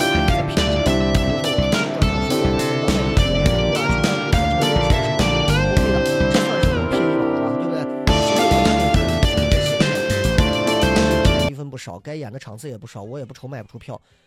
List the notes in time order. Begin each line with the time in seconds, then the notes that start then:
Already playing: D3 F3 A4 E5
0.00 D4 E4 F4 G4 G5, closed hi-hat
0.15 D2
0.28 D3 F5, kick, closed hi-hat
0.57 D2 D5, snare, closed hi-hat
0.85 C2 C4 D4 E4 G4 E5, closed hi-hat
1.15 E5, kick, closed hi-hat
1.44 D5, closed hi-hat
1.58 C2
1.72 A#4, snare, closed hi-hat
2.02 C2 A4, kick, closed hi-hat
2.30 C4 D4 E4 G4, closed hi-hat
2.44 C2
2.59 C3, closed hi-hat
2.88 C2, snare, closed hi-hat
3.17 F1 D5, kick, closed hi-hat
3.45 A#1 D3 A#3 D4 F4 G4, kick, closed hi-hat
3.75 A#4, closed hi-hat
3.89 A#1
4.04 snare, closed hi-hat
4.33 D2 F5, kick, closed hi-hat
4.60 A#3 D4 F4 A4 D5, closed hi-hat
4.76 A#1
4.90 A#2 E5, kick, closed hi-hat
5.19 A#1 D5, snare, closed hi-hat
5.48 G1 C5, closed hi-hat
5.76 C2 C4 D4 E4 G4, kick, closed hi-hat
6.06 closed hi-hat
6.20 C2
6.34 snare, closed hi-hat
6.63 E2, kick, closed hi-hat
6.78 A#4
6.91 C4 D4 E4 G4
8.07 D2 A3 D4 E4 F4 A4 D5, kick, crash
8.22 closed hi-hat
8.35 A3 D4 E4 F4 G4 F5, closed hi-hat
8.51 C2, closed hi-hat
8.65 D2 F5, snare, tambourine
8.80 closed hi-hat
8.94 E2 E5, kick, closed hi-hat
9.08 closed hi-hat
9.23 D5, kick, closed hi-hat
9.37 D2, closed hi-hat
9.52 D3, kick, closed hi-hat
9.66 closed hi-hat
9.80 D3 C5, snare, tambourine
9.95 closed hi-hat
10.10 G2, closed hi-hat
10.24 A1, closed hi-hat
10.38 D2 A3 D4 E4 F4 C5 D5, kick, closed hi-hat
10.53 closed hi-hat
10.66 A3 D4 E4 F4 A4, closed hi-hat
10.82 C2 C5, closed hi-hat
10.96 D2, snare, tambourine
11.11 closed hi-hat
11.25 E2 D5, kick, closed hi-hat
11.39 closed hi-hat